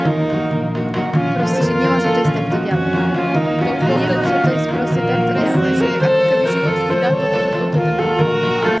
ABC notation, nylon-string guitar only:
X:1
M:5/8
L:1/8
Q:1/4=137
K:none
V:1 name="Nylon-string guitar"
z [_G,_B,_E_G] z [G,B,EG] [G,B,EG] | z [F,_B,_DF] z [F,B,DF] [F,B,DF] | z [F,_B,_DF] z [F,B,DF] [F,B,DF] | z [_G,_B,_E_G] z [G,B,EG] [G,B,EG] |
z [_G,_B,_E_G] z [G,B,EG] [G,B,EG] | z [F,A,CF] z [F,A,CF] [F,A,CF] | z [F,A,CF] z [F,A,CF] [F,A,CF] | z [_G,_B,_E_G] z [G,B,EG] [G,B,EG] |]